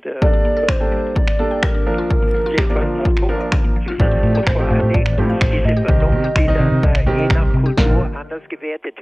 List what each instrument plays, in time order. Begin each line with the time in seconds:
0.21 grand piano G3 A#3 D4 A4, synth pluck G3, soft synth lead D5, kick
0.33 synth pluck D4
0.45 synth pluck A#3
0.57 synth pluck A4
0.68 synth pluck D4, soft synth lead C5, finger snap, kick
0.80 grand piano G3 A#3 D4 A4, synth pluck G5
0.92 synth pluck G3
1.16 synth pluck A#3, soft synth lead D5, kick
1.28 finger snap
1.39 grand piano G3 A#3 D4 A4, synth pluck D4
1.51 synth pluck G5
1.63 synth pluck G3, soft synth lead A#4, finger snap, kick
1.75 synth pluck D4
1.87 grand piano F3 A#3 D4 A#4, synth pluck F3
1.98 synth pluck F4
2.10 synth pluck D3, soft synth lead A#4, kick
2.22 synth pluck A#3
2.34 synth pluck F3
2.46 synth pluck F4
2.58 synth pluck A#3, soft synth lead G4, finger snap, kick
2.69 grand piano F3 A#3 D4 A#4, synth pluck D5
2.82 synth pluck D3, soft synth lead F4
3.05 synth pluck F3, kick
3.17 finger snap
3.29 grand piano F3 A#3 D4 A#4, synth pluck A#3
3.41 synth pluck D5
3.52 synth pluck D3, finger snap, kick
3.64 synth pluck A#3
3.76 synth pluck F3
3.88 synth pluck F4
3.99 fingered electric bass A1, grand piano F3 A3 C4 G4, synth pluck F3, soft synth lead D5, kick
4.11 synth pluck C4
4.23 fingered electric bass A2, synth pluck A3
4.35 synth pluck G4
4.47 fingered electric bass A1, synth pluck C4, soft synth lead C5, finger snap, kick
4.59 grand piano F3 A3 C4 G4, synth pluck F5
4.70 fingered electric bass A2, synth pluck F3
4.82 fingered electric bass A2
4.94 fingered electric bass A1, synth pluck A3, soft synth lead D5, kick
5.06 finger snap
5.18 fingered electric bass A2, grand piano F3 A3 C4 G4, synth pluck C4, soft synth lead C5
5.29 synth pluck F5
5.41 fingered electric bass A1, synth pluck F3, finger snap, kick
5.53 synth pluck C4
5.65 fingered electric bass A2, synth pluck A3, soft synth lead D#5
5.77 synth pluck G4
5.88 fingered electric bass C2, grand piano D#3 G3 C4 G4, synth pluck D#3, kick
6.00 synth pluck C4
6.12 fingered electric bass C3, synth pluck G3
6.24 synth pluck G4
6.36 fingered electric bass C2, synth pluck C4, finger snap, kick
6.47 grand piano D#3 G3 C4 D#4, synth pluck D#5
6.59 fingered electric bass C3, synth pluck D#3
6.71 fingered electric bass C3
6.83 fingered electric bass C2, synth pluck G3, kick
6.95 finger snap
7.06 fingered electric bass C3, grand piano D#3 G3 C4 G4, synth pluck C4
7.18 synth pluck D#5
7.30 fingered electric bass C2, synth pluck D#3, finger snap, kick
7.42 synth pluck C4
7.54 fingered electric bass C3, synth pluck G3
7.66 synth pluck G4
7.77 fingered electric bass A#1, grand piano D3 F3 A#3 F4, synth pluck F3 A#3 D4 A#4, soft synth lead A#4, kick, snare